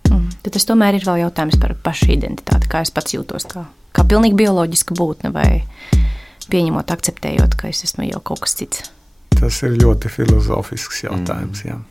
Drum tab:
HH |xxx-x-x-x-x-x-x-|xxx-x-x-x-x-x-x-|xxx-x-x-x-x-x-x-|
BD |o-----o-o-o-----|o-----o-o-----o-|------o-o-o-----|